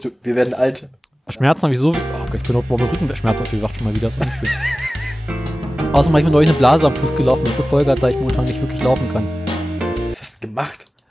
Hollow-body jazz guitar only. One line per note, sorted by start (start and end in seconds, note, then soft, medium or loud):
1.94 2.24 A#3 soft
1.94 2.25 F4 soft
1.94 2.25 G4 soft
2.80 2.94 A#3 soft
2.80 2.94 F4 soft
2.80 2.94 G4 soft
3.27 3.42 A#3 soft
3.27 3.43 F4 medium
3.27 3.43 G4 medium
5.28 5.75 F3 soft
5.28 5.76 A3 soft
5.28 5.76 E4 soft
5.78 6.42 F3 soft
5.78 6.42 A#3 soft
5.78 6.42 D#4 medium
5.78 6.42 G4 medium
6.79 7.43 F3 soft
6.79 7.43 A#3 soft
6.79 7.43 D#4 medium
6.79 7.43 G4 medium
8.81 9.44 A3 medium
8.81 9.44 D#4 medium
8.81 9.44 F#4 medium
9.81 10.14 A#3 medium
9.81 10.14 D4 medium
9.81 10.14 A4 soft
9.81 10.14 C5 medium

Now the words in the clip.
Du, wir werden alt. Schmerzen habe ich so. Oh Gott, ich bin auch mit Rückenschmerzen aufgewacht schon mal wieder. Das ist auch nicht schön. Außerdem habe ich mir neulich eine Blase am Fuß gelaufen, was zur Folge hat, da ich momentan nicht wirklich laufen kann. Was hast du gemacht?